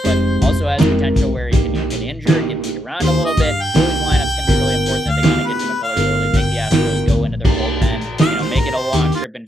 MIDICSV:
0, 0, Header, 1, 5, 480
1, 0, Start_track
1, 0, Key_signature, -3, "minor"
1, 0, Tempo, 739827
1, 994, Time_signature, 4, 2, 24, 8
1, 5995, End_track
2, 0, Start_track
2, 0, Title_t, "Harmonica"
2, 0, Program_c, 0, 22
2, 0, Note_on_c, 0, 72, 95
2, 498, Note_off_c, 0, 72, 0
2, 1979, Note_on_c, 0, 72, 93
2, 2086, Note_off_c, 0, 72, 0
2, 2107, Note_on_c, 0, 75, 83
2, 2215, Note_on_c, 0, 77, 84
2, 2224, Note_off_c, 0, 75, 0
2, 2347, Note_on_c, 0, 79, 106
2, 2356, Note_off_c, 0, 77, 0
2, 3302, Note_on_c, 0, 77, 87
2, 3312, Note_off_c, 0, 79, 0
2, 3547, Note_on_c, 0, 71, 80
2, 3556, Note_off_c, 0, 77, 0
2, 3767, Note_off_c, 0, 71, 0
2, 3780, Note_on_c, 0, 77, 78
2, 4133, Note_on_c, 0, 79, 88
2, 4142, Note_off_c, 0, 77, 0
2, 4588, Note_off_c, 0, 79, 0
2, 5328, Note_on_c, 0, 77, 97
2, 5440, Note_off_c, 0, 77, 0
2, 5458, Note_on_c, 0, 72, 81
2, 5567, Note_on_c, 0, 70, 90
2, 5577, Note_off_c, 0, 72, 0
2, 5694, Note_on_c, 0, 72, 83
2, 5704, Note_off_c, 0, 70, 0
2, 5804, Note_on_c, 0, 67, 83
2, 5814, Note_off_c, 0, 72, 0
2, 5918, Note_off_c, 0, 67, 0
2, 5935, Note_on_c, 0, 65, 71
2, 5995, Note_off_c, 0, 65, 0
2, 5995, End_track
3, 0, Start_track
3, 0, Title_t, "Tine electric piano"
3, 0, Program_c, 1, 4
3, 24, Note_on_c, 1, 56, 79
3, 26, Note_on_c, 1, 60, 74
3, 27, Note_on_c, 1, 63, 70
3, 30, Note_on_c, 1, 67, 86
3, 359, Note_off_c, 1, 56, 0
3, 360, Note_off_c, 1, 60, 0
3, 361, Note_off_c, 1, 63, 0
3, 362, Note_off_c, 1, 67, 0
3, 507, Note_on_c, 1, 56, 89
3, 508, Note_on_c, 1, 60, 78
3, 510, Note_on_c, 1, 63, 76
3, 511, Note_on_c, 1, 70, 98
3, 840, Note_off_c, 1, 56, 0
3, 841, Note_off_c, 1, 60, 0
3, 842, Note_off_c, 1, 63, 0
3, 842, Note_off_c, 1, 70, 0
3, 982, Note_on_c, 1, 58, 84
3, 984, Note_on_c, 1, 62, 77
3, 986, Note_on_c, 1, 63, 72
3, 989, Note_on_c, 1, 67, 90
3, 1318, Note_off_c, 1, 58, 0
3, 1318, Note_off_c, 1, 62, 0
3, 1320, Note_off_c, 1, 63, 0
3, 1321, Note_off_c, 1, 67, 0
3, 1465, Note_on_c, 1, 58, 88
3, 1467, Note_on_c, 1, 62, 84
3, 1469, Note_on_c, 1, 63, 80
3, 1470, Note_on_c, 1, 67, 88
3, 1799, Note_off_c, 1, 58, 0
3, 1800, Note_off_c, 1, 62, 0
3, 1801, Note_off_c, 1, 63, 0
3, 1801, Note_off_c, 1, 67, 0
3, 1945, Note_on_c, 1, 58, 73
3, 1947, Note_on_c, 1, 62, 70
3, 1949, Note_on_c, 1, 63, 61
3, 1950, Note_on_c, 1, 67, 81
3, 2278, Note_off_c, 1, 58, 0
3, 2280, Note_off_c, 1, 62, 0
3, 2280, Note_off_c, 1, 63, 0
3, 2281, Note_off_c, 1, 67, 0
3, 2427, Note_on_c, 1, 58, 77
3, 2428, Note_on_c, 1, 62, 66
3, 2429, Note_on_c, 1, 63, 63
3, 2431, Note_on_c, 1, 67, 73
3, 2759, Note_off_c, 1, 58, 0
3, 2760, Note_off_c, 1, 62, 0
3, 2760, Note_off_c, 1, 63, 0
3, 2761, Note_off_c, 1, 67, 0
3, 2903, Note_on_c, 1, 62, 82
3, 2904, Note_on_c, 1, 59, 90
3, 2904, Note_on_c, 1, 65, 70
3, 2907, Note_on_c, 1, 70, 91
3, 3237, Note_off_c, 1, 62, 0
3, 3238, Note_off_c, 1, 59, 0
3, 3238, Note_off_c, 1, 65, 0
3, 3239, Note_off_c, 1, 70, 0
3, 3389, Note_on_c, 1, 59, 75
3, 3390, Note_on_c, 1, 62, 69
3, 3392, Note_on_c, 1, 65, 66
3, 3394, Note_on_c, 1, 67, 77
3, 3720, Note_off_c, 1, 59, 0
3, 3721, Note_off_c, 1, 62, 0
3, 3722, Note_off_c, 1, 65, 0
3, 3722, Note_off_c, 1, 67, 0
3, 3868, Note_on_c, 1, 59, 67
3, 3869, Note_on_c, 1, 62, 64
3, 3871, Note_on_c, 1, 65, 61
3, 3872, Note_on_c, 1, 70, 73
3, 4200, Note_off_c, 1, 59, 0
3, 4200, Note_off_c, 1, 62, 0
3, 4201, Note_off_c, 1, 65, 0
3, 4202, Note_off_c, 1, 70, 0
3, 4351, Note_on_c, 1, 59, 77
3, 4352, Note_on_c, 1, 62, 71
3, 4354, Note_on_c, 1, 65, 69
3, 4355, Note_on_c, 1, 70, 78
3, 4681, Note_off_c, 1, 59, 0
3, 4682, Note_off_c, 1, 62, 0
3, 4683, Note_off_c, 1, 65, 0
3, 4683, Note_off_c, 1, 70, 0
3, 4832, Note_on_c, 1, 58, 82
3, 4833, Note_on_c, 1, 62, 81
3, 4834, Note_on_c, 1, 63, 70
3, 4834, Note_on_c, 1, 67, 88
3, 5162, Note_off_c, 1, 58, 0
3, 5162, Note_off_c, 1, 62, 0
3, 5163, Note_off_c, 1, 63, 0
3, 5163, Note_off_c, 1, 67, 0
3, 5312, Note_on_c, 1, 62, 65
3, 5313, Note_on_c, 1, 58, 71
3, 5314, Note_on_c, 1, 63, 64
3, 5316, Note_on_c, 1, 67, 78
3, 5642, Note_off_c, 1, 58, 0
3, 5642, Note_off_c, 1, 62, 0
3, 5643, Note_off_c, 1, 63, 0
3, 5644, Note_off_c, 1, 67, 0
3, 5791, Note_on_c, 1, 58, 72
3, 5792, Note_on_c, 1, 62, 63
3, 5794, Note_on_c, 1, 63, 63
3, 5796, Note_on_c, 1, 67, 83
3, 5995, Note_off_c, 1, 58, 0
3, 5995, Note_off_c, 1, 62, 0
3, 5995, Note_off_c, 1, 63, 0
3, 5995, Note_off_c, 1, 67, 0
3, 5995, End_track
4, 0, Start_track
4, 0, Title_t, "Fingered electric bass"
4, 0, Program_c, 2, 33
4, 37, Note_on_c, 2, 29, 100
4, 238, Note_off_c, 2, 29, 0
4, 273, Note_on_c, 2, 29, 83
4, 476, Note_off_c, 2, 29, 0
4, 519, Note_on_c, 2, 29, 89
4, 718, Note_off_c, 2, 29, 0
4, 754, Note_on_c, 2, 36, 88
4, 862, Note_off_c, 2, 36, 0
4, 887, Note_on_c, 2, 36, 76
4, 979, Note_off_c, 2, 36, 0
4, 994, Note_on_c, 2, 36, 84
4, 1239, Note_off_c, 2, 36, 0
4, 1239, Note_on_c, 2, 34, 94
4, 1841, Note_off_c, 2, 34, 0
4, 1956, Note_on_c, 2, 39, 86
4, 2063, Note_off_c, 2, 39, 0
4, 2190, Note_on_c, 2, 43, 93
4, 2393, Note_off_c, 2, 43, 0
4, 2432, Note_on_c, 2, 36, 87
4, 2634, Note_off_c, 2, 36, 0
4, 2673, Note_on_c, 2, 36, 78
4, 2875, Note_off_c, 2, 36, 0
4, 2912, Note_on_c, 2, 31, 94
4, 3221, Note_off_c, 2, 31, 0
4, 3281, Note_on_c, 2, 38, 82
4, 3482, Note_off_c, 2, 38, 0
4, 3873, Note_on_c, 2, 31, 94
4, 4074, Note_off_c, 2, 31, 0
4, 4112, Note_on_c, 2, 31, 83
4, 4313, Note_off_c, 2, 31, 0
4, 4354, Note_on_c, 2, 31, 86
4, 4554, Note_off_c, 2, 31, 0
4, 4592, Note_on_c, 2, 38, 92
4, 4700, Note_off_c, 2, 38, 0
4, 4727, Note_on_c, 2, 34, 69
4, 4818, Note_off_c, 2, 34, 0
4, 4833, Note_on_c, 2, 36, 86
4, 5070, Note_off_c, 2, 36, 0
4, 5070, Note_on_c, 2, 34, 97
4, 5676, Note_off_c, 2, 34, 0
4, 5798, Note_on_c, 2, 39, 89
4, 5904, Note_off_c, 2, 39, 0
4, 5995, End_track
5, 0, Start_track
5, 0, Title_t, "Drums"
5, 32, Note_on_c, 9, 42, 84
5, 97, Note_off_c, 9, 42, 0
5, 271, Note_on_c, 9, 42, 64
5, 273, Note_on_c, 9, 36, 84
5, 336, Note_off_c, 9, 42, 0
5, 338, Note_off_c, 9, 36, 0
5, 510, Note_on_c, 9, 42, 76
5, 517, Note_on_c, 9, 38, 107
5, 575, Note_off_c, 9, 42, 0
5, 582, Note_off_c, 9, 38, 0
5, 754, Note_on_c, 9, 36, 76
5, 755, Note_on_c, 9, 42, 59
5, 818, Note_off_c, 9, 36, 0
5, 820, Note_off_c, 9, 42, 0
5, 991, Note_on_c, 9, 42, 84
5, 993, Note_on_c, 9, 36, 106
5, 1056, Note_off_c, 9, 42, 0
5, 1058, Note_off_c, 9, 36, 0
5, 1129, Note_on_c, 9, 38, 32
5, 1193, Note_off_c, 9, 38, 0
5, 1235, Note_on_c, 9, 42, 62
5, 1300, Note_off_c, 9, 42, 0
5, 1473, Note_on_c, 9, 42, 78
5, 1480, Note_on_c, 9, 38, 104
5, 1538, Note_off_c, 9, 42, 0
5, 1545, Note_off_c, 9, 38, 0
5, 1711, Note_on_c, 9, 42, 60
5, 1776, Note_off_c, 9, 42, 0
5, 1949, Note_on_c, 9, 42, 76
5, 2014, Note_off_c, 9, 42, 0
5, 2188, Note_on_c, 9, 42, 60
5, 2190, Note_on_c, 9, 36, 78
5, 2253, Note_off_c, 9, 42, 0
5, 2255, Note_off_c, 9, 36, 0
5, 2432, Note_on_c, 9, 42, 74
5, 2439, Note_on_c, 9, 38, 106
5, 2497, Note_off_c, 9, 42, 0
5, 2504, Note_off_c, 9, 38, 0
5, 2671, Note_on_c, 9, 36, 82
5, 2672, Note_on_c, 9, 42, 55
5, 2736, Note_off_c, 9, 36, 0
5, 2737, Note_off_c, 9, 42, 0
5, 2912, Note_on_c, 9, 36, 97
5, 2914, Note_on_c, 9, 42, 69
5, 2977, Note_off_c, 9, 36, 0
5, 2979, Note_off_c, 9, 42, 0
5, 3154, Note_on_c, 9, 42, 59
5, 3219, Note_off_c, 9, 42, 0
5, 3394, Note_on_c, 9, 42, 77
5, 3401, Note_on_c, 9, 38, 107
5, 3459, Note_off_c, 9, 42, 0
5, 3466, Note_off_c, 9, 38, 0
5, 3629, Note_on_c, 9, 42, 58
5, 3694, Note_off_c, 9, 42, 0
5, 3873, Note_on_c, 9, 42, 77
5, 3938, Note_off_c, 9, 42, 0
5, 4111, Note_on_c, 9, 36, 90
5, 4112, Note_on_c, 9, 42, 64
5, 4176, Note_off_c, 9, 36, 0
5, 4177, Note_off_c, 9, 42, 0
5, 4354, Note_on_c, 9, 42, 81
5, 4361, Note_on_c, 9, 38, 99
5, 4418, Note_off_c, 9, 42, 0
5, 4426, Note_off_c, 9, 38, 0
5, 4591, Note_on_c, 9, 36, 85
5, 4594, Note_on_c, 9, 42, 59
5, 4656, Note_off_c, 9, 36, 0
5, 4659, Note_off_c, 9, 42, 0
5, 4831, Note_on_c, 9, 36, 100
5, 4833, Note_on_c, 9, 49, 92
5, 4896, Note_off_c, 9, 36, 0
5, 4897, Note_off_c, 9, 49, 0
5, 5071, Note_on_c, 9, 36, 80
5, 5072, Note_on_c, 9, 42, 60
5, 5136, Note_off_c, 9, 36, 0
5, 5137, Note_off_c, 9, 42, 0
5, 5199, Note_on_c, 9, 42, 34
5, 5264, Note_off_c, 9, 42, 0
5, 5310, Note_on_c, 9, 42, 79
5, 5317, Note_on_c, 9, 38, 106
5, 5375, Note_off_c, 9, 42, 0
5, 5382, Note_off_c, 9, 38, 0
5, 5444, Note_on_c, 9, 42, 40
5, 5451, Note_on_c, 9, 38, 33
5, 5509, Note_off_c, 9, 42, 0
5, 5516, Note_off_c, 9, 38, 0
5, 5551, Note_on_c, 9, 36, 80
5, 5553, Note_on_c, 9, 42, 57
5, 5616, Note_off_c, 9, 36, 0
5, 5618, Note_off_c, 9, 42, 0
5, 5793, Note_on_c, 9, 42, 75
5, 5858, Note_off_c, 9, 42, 0
5, 5918, Note_on_c, 9, 42, 37
5, 5983, Note_off_c, 9, 42, 0
5, 5995, End_track
0, 0, End_of_file